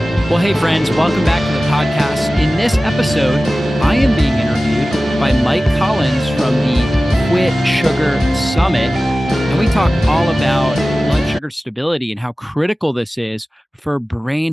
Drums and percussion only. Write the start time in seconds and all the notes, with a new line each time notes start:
0.17 kick, open hi-hat
0.54 snare
0.73 snare
0.91 snare
1.09 snare
1.25 kick, crash, tambourine
1.63 open hi-hat, tambourine
1.99 snare, open hi-hat, tambourine
2.37 kick, open hi-hat
2.73 kick, open hi-hat
3.09 snare, open hi-hat, tambourine
3.45 snare, open hi-hat, tambourine
3.82 kick, open hi-hat, tambourine
4.02 kick
4.19 kick, open hi-hat, tambourine
4.55 open hi-hat, tambourine
4.93 snare, open hi-hat, tambourine
5.29 kick, open hi-hat, tambourine
5.66 kick, open hi-hat
6.03 snare, open hi-hat, tambourine
6.38 snare, open hi-hat, tambourine
6.75 kick, open hi-hat, tambourine
6.94 kick
7.10 kick, open hi-hat, tambourine
7.47 open hi-hat, tambourine
7.84 snare, open hi-hat, tambourine
8.20 kick, open hi-hat, tambourine
8.58 kick, open hi-hat
8.93 open hi-hat, tambourine
9.29 snare, open hi-hat, tambourine
9.66 kick, open hi-hat, tambourine
9.85 kick
10.02 kick, open hi-hat, tambourine
10.39 open hi-hat, tambourine
10.76 snare, open hi-hat, tambourine
11.12 kick, open hi-hat, tambourine